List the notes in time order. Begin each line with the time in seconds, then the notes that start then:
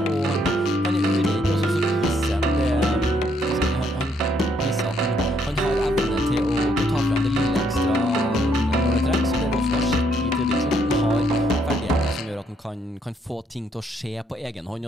Already playing: G2 E4
0.06 high bongo, high conga, long guiro
0.24 F3 A3 B3 D4, high bongo, high conga, high timbale
0.34 F3 A3 B3 G4
0.44 G2 F4, high bongo, low bongo, high conga, high timbale, low timbale, short guiro
0.65 D4, high conga, short guiro
0.85 D4, high bongo, high conga, high timbale, long guiro
1.03 F3 A3 B3 E4, high bongo, high conga, high timbale
1.24 F3 A3 B3 E4 G4, high bongo, high conga, short guiro
1.43 G2 F3 A3 B3 E4, high conga, short guiro
1.63 F4, high bongo, high conga, high timbale, long guiro
1.82 F3 A3 B3 G4, high bongo, high conga, high timbale
2.02 D2 E4, high bongo, low bongo, high conga, low timbale, short guiro
2.23 high timbale, short guiro
2.42 F#3 B3 C4 D4 E4, high bongo, high conga, high timbale, long guiro
2.63 high bongo, high conga
2.72 F#3 B3 C4 E4
2.79 D#4, high bongo, short guiro
2.83 E4, high conga, high timbale
2.91 F#3 B3 C4 F#4
3.02 D2 F#4, high conga, high timbale, short guiro
3.22 high bongo, high conga, long guiro
3.41 F#3 B3 C4 D4, high bongo, high conga, high timbale
3.51 F#3 B3 C4 D4
3.60 D2, high bongo, low bongo, high conga, high timbale, short guiro
3.81 high conga, short guiro
4.00 high bongo, high conga, high timbale, long guiro
4.20 F#3 B3 C4 E4, high bongo, high conga, high timbale
4.39 F#3 B3 C4 F#4, high bongo, high conga, short guiro
4.58 A1 F#3 B3 C4 E4, high conga, short guiro
4.79 high bongo, high conga, high timbale, long guiro
4.97 F#3 B3 C4 E4, high bongo, high conga, high timbale
5.18 E1, high bongo, low bongo, high conga, low timbale, short guiro
5.39 high timbale, short guiro
5.58 G3 D4 F#4 G4, high bongo, high conga, high timbale, long guiro
5.77 high bongo, high conga
5.87 G3 D4 F#4
5.97 E4, high bongo, high conga, high timbale, short guiro
6.08 G3 D4 A4
6.17 B1 D4, high conga, high timbale, short guiro
6.37 high bongo, high conga, long guiro
6.57 G3 D4 F#4, high bongo, high conga, high timbale
6.66 G3 D4 G4
6.76 A1 E4, high bongo, low bongo, high conga, high timbale, short guiro
6.95 C#4, high conga, short guiro
7.16 high bongo, high conga, high timbale, long guiro
7.36 G3 B3 C#4 F#4, high bongo, high conga, high timbale
7.55 G3 B3 C#4 F#4, high bongo, high conga, short guiro
7.73 E2 G3 B3 C#4 F#4, high conga, short guiro
7.93 B3, high bongo, high conga, high timbale, long guiro
8.13 G3 A3 B3 C#4 G4, high bongo, high conga, high timbale
8.32 D2 C#4, high bongo, low bongo, high conga, short guiro
8.52 A3, high timbale, short guiro
8.72 F#3 B3 C4 E4, high bongo, high conga, high timbale, long guiro
8.91 C4, high bongo, high conga
9.03 F#3 B3 C4 E4
9.13 high bongo, high conga, high timbale, short guiro
9.23 F#3 B3 C4 E4
9.32 A1 A3, high conga, high timbale, short guiro
9.52 B3, high bongo, high conga, long guiro
9.73 F#3 B3 C4 D4, high bongo, high conga, high timbale
9.82 F#3 B3 C4 E4
9.92 D2, high bongo, low bongo, high conga, high timbale, short guiro
10.11 C4, high conga, short guiro
10.32 B3, high bongo, high conga, high timbale, long guiro
10.51 F#3 B3 C4 D4 E4, high bongo, high conga, high timbale
10.71 F#3 B3 C4 D4 F#4, high bongo, high conga, short guiro
10.91 A1 F#3 B3 C4 D4 E4, high bongo, high conga, high timbale, short guiro
11.10 high conga, high timbale, long guiro
11.30 F#3 B3 C4 E4, high conga, low timbale
11.50 D2, low bongo, high conga, low timbale, short guiro
11.70 low bongo, high conga, low timbale, short guiro
11.90 D2 F#3 B3 C4 E4, low bongo, low conga, low timbale, long guiro